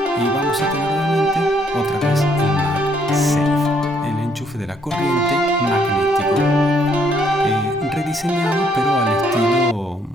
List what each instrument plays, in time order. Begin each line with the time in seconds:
Already playing: fiddle G4
0.05 pipa F4, xiao F4, erhu F5
0.21 xiao G4, pipa A4, erhu G5
0.25 pipa G4
0.42 pipa A4, xiao A4, erhu A5
0.59 guzheng G3, fiddle G4, xiao G4, pipa G4, erhu G5
0.66 erhu A5
0.72 fiddle G4, xiao G4, pipa G4, erhu G5
1.67 pipa F4
2.01 guzheng D3, xiao D4, fiddle D4, pipa D4, erhu D5
2.19 xiao F4, pipa F4, erhu F5
2.36 xiao G4, pipa G4, fiddle G4, erhu G5
2.57 pipa A4, erhu A5
2.74 fiddle G4, xiao G4, pipa G4, erhu G5
2.86 erhu G5
2.93 pipa F4, erhu F5
3.02 xiao F4
3.08 guzheng D3, xiao D4, fiddle D4, pipa D4, erhu D5
3.29 guzheng A3
3.46 guzheng D4
3.65 guzheng F4
3.83 guzheng A4
4.91 guzheng F3, fiddle F4, pipa F4, xiao F4, erhu F5
5.02 pipa F4
5.09 pipa F4
5.17 pipa F4
5.26 pipa F4
5.32 pipa F4
5.48 pipa F4
5.65 fiddle G4, xiao G4, pipa G4, erhu G5
6.20 pipa D4, erhu D5
6.36 guzheng D3, fiddle D4, xiao D4, pipa D4, erhu D5
6.87 xiao F4, erhu G5
6.92 pipa F4, erhu F5
7.10 fiddle G4, xiao G4, pipa G4, erhu G5
7.18 pipa G4
7.25 pipa G4
7.31 pipa G4
7.40 pipa G4
7.49 pipa G4
7.81 erhu F5
7.89 erhu G5
7.96 erhu F5
8.05 erhu G5
8.13 erhu F5
8.21 erhu G5
8.27 xiao F4, pipa F4, fiddle F4, erhu F5
8.44 xiao A4, erhu A5
8.51 xiao G4, pipa G4, fiddle G4, erhu G5
9.06 pipa D4, erhu D5
9.23 xiao F4, pipa F4, fiddle F4, erhu F5
9.31 pipa F4
9.37 pipa F4
9.44 pipa F4
9.53 pipa F4
9.60 pipa F4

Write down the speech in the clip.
y vamos a tener obviamente otra vez el MagSafe, el enchufe de la corriente magnético. Eh, rediseñado pero al estilo